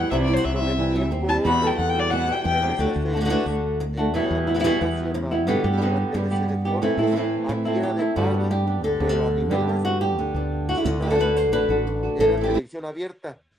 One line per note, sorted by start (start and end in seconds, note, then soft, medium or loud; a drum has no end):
0.00 0.11 E2 medium
0.00 0.11 B2 medium
0.00 0.39 E3 medium
0.00 0.11 G3 soft
0.00 0.11 G3 medium
0.00 0.11 B3 soft
0.00 0.12 B3 medium
0.00 0.10 E4 soft
0.00 0.13 G4 medium
0.00 0.10 F#5 medium
0.11 0.37 C2 medium
0.11 0.27 C3 medium
0.11 0.78 C3 medium
0.11 0.27 E3 medium
0.11 0.28 G3 medium
0.11 0.94 G3 medium
0.11 0.27 C4 medium
0.11 1.11 C4 medium
0.11 0.26 E4 medium
0.11 0.28 E4 medium
0.11 0.16 E5 medium
0.21 0.35 D5 medium
0.28 0.43 G3 soft
0.28 0.44 C4 soft
0.28 0.44 E4 soft
0.28 0.36 E4 medium
0.33 1.45 F#4 soft
0.33 0.46 C5 medium
0.44 1.11 C2 medium
0.44 0.55 E5 medium
0.44 muted nylon-string guitar stroke soft
0.55 1.02 E5 medium
0.60 0.78 G3 soft
0.60 0.78 C4 soft
0.60 0.77 E4 soft
0.78 0.94 C3 medium
0.78 0.95 E3 medium
0.78 0.95 G3 medium
0.78 0.95 C4 medium
0.78 0.94 E4 medium
0.95 1.44 G3 medium
0.95 1.10 G3 soft
0.95 1.10 C4 soft
0.95 1.11 E4 soft
1.11 1.37 D#2 medium
1.11 1.43 C4 medium
1.11 muted nylon-string guitar stroke medium
1.27 1.44 G3 soft
1.27 1.45 C4 soft
1.27 1.44 E4 soft
1.27 1.36 A5 medium
1.44 2.79 E2 medium
1.44 1.71 E2 medium
1.44 1.61 B2 medium
1.44 1.61 E3 medium
1.44 1.61 G3 medium
1.44 2.27 G3 medium
1.44 1.61 B3 medium
1.44 2.79 B3 medium
1.44 1.60 F#4 medium
1.44 1.62 F#4 medium
1.44 1.68 B5 loud
1.61 1.78 G3 soft
1.61 1.78 B3 soft
1.61 1.78 F#4 soft
1.61 2.78 A4 medium
1.67 1.78 G5 medium
1.78 2.30 E2 medium
1.78 1.91 F#5 medium
1.78 muted nylon-string guitar stroke medium
1.89 2.01 G5 medium
1.94 2.11 G3 soft
1.94 2.11 B3 soft
1.94 2.11 F#4 soft
2.00 2.12 D5 medium
2.10 2.28 B2 medium
2.10 2.28 E3 medium
2.10 2.77 E3 medium
2.10 2.28 G3 medium
2.10 2.27 B3 medium
2.10 2.26 F#4 medium
2.10 2.34 F#5 medium
2.27 2.79 G3 medium
2.27 2.43 G3 soft
2.27 2.44 B3 soft
2.27 2.44 F#4 soft
2.32 2.44 G5 medium
2.44 2.71 E2 medium
2.44 2.62 B2 medium
2.44 2.76 G5 medium
2.44 muted nylon-string guitar stroke medium
2.61 2.79 C3 medium
2.61 2.79 G3 soft
2.61 2.79 B3 soft
2.61 2.78 F#4 soft
2.79 2.86 D2 medium
2.79 3.12 D3 medium
2.79 3.12 A3 medium
2.79 3.13 D4 medium
2.79 3.12 F#4 medium
2.96 3.34 D2 medium
3.13 3.20 D3 soft
3.13 3.17 A3 soft
3.13 3.16 D4 soft
3.13 3.20 D4 soft
3.13 3.16 F#4 soft
3.17 3.24 D3 medium
3.17 3.24 A3 medium
3.17 3.20 F#4 medium
3.21 3.28 D3 medium
3.21 3.29 A3 medium
3.21 3.25 D4 medium
3.21 3.25 F#4 medium
3.26 3.45 D3 medium
3.26 3.29 D4 medium
3.26 3.29 F#4 medium
3.30 3.45 A3 medium
3.30 3.46 D4 medium
3.30 3.46 F#4 medium
3.46 4.13 D2 medium
3.46 3.79 D3 soft
3.46 3.79 A3 medium
3.46 3.80 D4 medium
3.46 3.80 F#4 medium
3.80 muted nylon-string guitar stroke medium
3.97 4.14 A3 soft
3.97 4.14 D4 soft
3.97 4.13 F#4 medium
4.13 4.20 E2 medium
4.13 4.47 B2 medium
4.13 4.47 E3 medium
4.13 4.47 G3 medium
4.13 4.47 B3 medium
4.13 4.46 E4 medium
4.31 4.69 E2 medium
4.47 4.54 G3 soft
4.47 4.55 B3 soft
4.47 4.55 E4 medium
4.55 4.58 E3 medium
4.55 4.59 G3 soft
4.55 4.59 B3 medium
4.55 4.59 E4 medium
4.59 4.63 E3 medium
4.59 4.64 G3 medium
4.59 4.64 B3 medium
4.59 4.64 E4 medium
4.64 4.80 B2 medium
4.64 4.79 E3 medium
4.64 4.80 G3 medium
4.64 4.81 B3 medium
4.64 4.81 E4 medium
4.81 5.48 E2 medium
4.81 5.13 E3 soft
4.81 5.14 G3 medium
4.81 5.14 B3 medium
4.81 5.14 E4 medium
5.14 muted nylon-string guitar stroke medium
5.31 5.46 G3 soft
5.31 5.47 B3 medium
5.31 5.47 E4 medium
5.47 5.55 G2 medium
5.47 5.64 B2 medium
5.47 5.64 D3 medium
5.47 5.64 G3 medium
5.47 5.64 B3 medium
5.47 5.63 G4 medium
5.47 muted nylon-string guitar stroke medium
5.64 6.03 G2 loud
5.64 5.80 G3 soft
5.64 5.81 B3 soft
5.64 5.80 G4 medium
5.72 5.76 G3 soft
5.72 5.76 B3 soft
5.72 5.77 D4 soft
5.72 5.77 G4 soft
5.77 6.13 D3 medium
5.77 5.81 G3 medium
5.77 5.81 B3 medium
5.77 5.81 D4 medium
5.77 5.81 G4 medium
5.82 6.13 D3 medium
5.82 6.13 G3 medium
5.82 6.15 G3 medium
5.82 6.13 B3 medium
5.82 6.15 B3 medium
5.82 6.15 D4 medium
5.82 6.15 G4 medium
5.82 6.14 G4 medium
6.14 6.82 G2 medium
6.14 6.47 D3 medium
6.14 6.48 G3 medium
6.14 6.47 B3 medium
6.14 6.48 D4 medium
6.14 6.48 G4 medium
6.14 muted nylon-string guitar stroke medium
6.31 6.65 G3 soft
6.31 6.65 B3 soft
6.31 6.64 G4 soft
6.48 muted nylon-string guitar stroke medium
6.65 6.81 G3 soft
6.65 6.82 B3 medium
6.65 6.83 B3 soft
6.65 6.82 D4 soft
6.65 6.81 G4 soft
6.65 6.81 G4 medium
6.82 6.88 A2 medium
6.82 6.98 E3 medium
6.82 6.98 A3 medium
6.82 6.98 C4 medium
6.82 6.97 E4 medium
6.82 muted nylon-string guitar stroke medium
6.97 7.37 A2 medium
6.97 7.15 A3 soft
6.97 7.15 C4 soft
6.97 7.15 E4 medium
7.02 7.06 E3 soft
7.02 7.06 A3 soft
7.02 7.06 C4 soft
7.02 7.07 E4 soft
7.07 7.10 E3 soft
7.07 7.11 A3 soft
7.07 7.11 C4 medium
7.07 7.11 E4 medium
7.11 7.15 E3 medium
7.11 7.15 A3 medium
7.11 7.15 C4 medium
7.11 7.16 E4 medium
7.16 7.47 E3 medium
7.16 7.48 E3 medium
7.16 7.48 A3 medium
7.16 7.48 A3 soft
7.16 7.49 C4 medium
7.16 7.48 C4 medium
7.16 7.50 E4 medium
7.16 7.48 E4 medium
7.49 8.00 A2 medium
7.49 7.81 E3 soft
7.49 7.82 A3 medium
7.49 7.82 C4 medium
7.49 7.82 E4 medium
7.49 muted nylon-string guitar stroke medium
7.65 8.00 A3 soft
7.65 7.99 C4 soft
7.65 7.83 E4 soft
7.82 7.98 G4 medium
7.82 muted nylon-string guitar stroke soft
7.99 8.16 A3 soft
7.99 8.17 A3 soft
7.99 8.16 C4 soft
7.99 8.15 E4 soft
7.99 8.16 E4 soft
8.16 8.83 G2 medium
8.16 9.49 G2 medium
8.16 8.32 D3 medium
8.16 8.33 G3 medium
8.16 8.33 B3 medium
8.16 8.32 D4 medium
8.16 8.50 F#4 medium
8.16 8.31 G4 medium
8.32 8.99 B3 soft
8.32 8.49 B3 soft
8.32 8.49 D4 soft
8.32 8.49 G4 soft
8.50 8.66 G3 soft
8.50 8.66 B3 soft
8.50 8.66 D4 soft
8.50 8.84 G4 medium
8.50 8.65 G4 soft
8.66 8.83 B3 soft
8.66 9.00 D4 soft
8.66 8.83 D4 soft
8.66 8.83 G4 soft
8.83 8.96 D2 medium
8.83 10.17 D3 medium
8.83 9.51 A4 medium
8.83 muted nylon-string guitar stroke soft
9.00 9.51 D2 medium
9.00 9.09 B3 soft
9.00 9.50 B3 soft
9.00 9.51 D4 soft
9.00 9.50 G4 soft
9.09 9.51 D4 soft
9.50 10.84 G2 medium
9.50 10.18 G2 medium
9.50 9.67 D3 medium
9.50 9.67 G3 medium
9.50 9.67 B3 medium
9.50 9.67 D4 medium
9.50 9.84 G4 medium
9.50 9.66 G4 medium
9.67 10.84 B3 soft
9.67 9.84 B3 soft
9.67 9.84 D4 soft
9.67 9.84 G4 soft
9.84 10.01 G3 soft
9.84 10.01 B3 soft
9.84 10.02 D4 soft
9.84 10.00 F#4 medium
9.84 10.00 G4 medium
10.01 10.18 B3 soft
10.01 10.18 D4 soft
10.01 10.68 G4 medium
10.01 10.17 G4 soft
10.18 10.31 D2 medium
10.18 10.85 D3 medium
10.18 muted nylon-string guitar stroke medium
10.34 10.73 D2 medium
10.34 10.86 B3 soft
10.34 10.85 D4 soft
10.34 10.85 G4 soft
10.69 10.77 F#4 medium
10.77 10.86 E4 medium
10.85 11.52 D2 medium
10.85 12.21 D3 medium
10.85 11.02 F#4 medium
10.85 muted nylon-string guitar stroke medium
11.02 11.09 D3 soft
11.02 11.09 A3 soft
11.02 11.09 D4 soft
11.02 11.10 G4 medium
11.07 11.13 D3 medium
11.07 11.14 A3 soft
11.07 11.14 D4 soft
11.07 11.10 F#4 soft
11.07 11.53 A4 medium
11.11 11.17 D3 medium
11.11 11.18 A3 medium
11.11 11.14 F#4 medium
11.15 11.51 D3 medium
11.15 11.51 A3 medium
11.15 11.19 D4 medium
11.15 11.19 F#4 medium
11.20 11.52 D4 medium
11.20 11.53 F#4 medium
11.20 11.36 B4 medium
11.36 11.52 C5 medium
11.52 11.65 A1 medium
11.52 11.69 D3 medium
11.52 11.69 A3 medium
11.52 12.18 D4 medium
11.52 11.69 D4 medium
11.52 11.68 F#4 medium
11.52 12.20 B4 loud
11.69 12.08 A1 medium
11.69 11.86 A3 soft
11.69 11.86 D4 soft
11.69 11.86 F#4 soft
11.69 12.18 A4 soft
11.87 muted nylon-string guitar stroke medium
12.03 12.21 A3 soft
12.03 12.20 D4 soft
12.03 12.19 F#4 soft
12.19 12.60 A1 medium
12.19 12.60 A2 medium
12.19 12.43 A4 medium
12.19 muted nylon-string guitar stroke medium
12.37 12.44 E3 soft
12.37 12.44 A3 soft
12.37 12.44 C4 soft
12.37 12.60 E4 soft
12.37 12.45 E4 soft
12.44 12.48 E3 medium
12.44 12.49 A3 soft
12.44 12.49 C4 medium
12.44 12.50 E4 soft
12.44 12.60 G4 medium
12.49 12.53 E3 medium
12.49 12.53 A3 medium
12.49 12.53 C4 medium
12.49 12.54 E4 medium
12.54 12.60 E3 medium
12.54 12.60 A3 medium
12.54 12.60 C4 medium
12.54 12.60 E4 medium